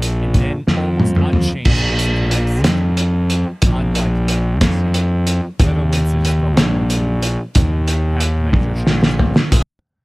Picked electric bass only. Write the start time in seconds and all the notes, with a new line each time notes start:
Already playing: A#1
0.68 F2
1.66 A#1
2.65 F2
3.63 A#1
4.61 F2
5.60 D#2
6.58 A#1
7.56 D#2
8.54 A#1
9.52 A#1